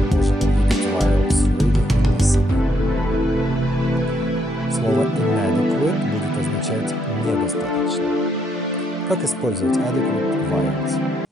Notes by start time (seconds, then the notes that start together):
Already playing: G3 B3 D4
0.11 G1 B3 D4 G4, kick, closed hi-hat
0.41 G1, closed hi-hat
0.71 B3 D4 G4, snare, closed hi-hat
1.01 G1, closed hi-hat
1.30 G1, kick, closed hi-hat, high tom
1.45 high tom
1.60 G1, closed hi-hat, mid tom
1.75 mid tom
1.90 G1, closed hi-hat, mid tom
2.05 mid tom
2.20 G1 B3 D4 G4, closed hi-hat, floor tom
2.34 floor tom
2.49 C3 E3 A3 C4 E4 A4 B4, impact
2.79 C4 E4 A4
4.87 D3 G3 B3 E4 G4
5.17 B3 E4 A4
7.24 F3 A3 D4 F4 A4
7.54 D4 F4 A4
9.62 D3 E3 G3 C4 E4 G4
9.92 C4 E4 A4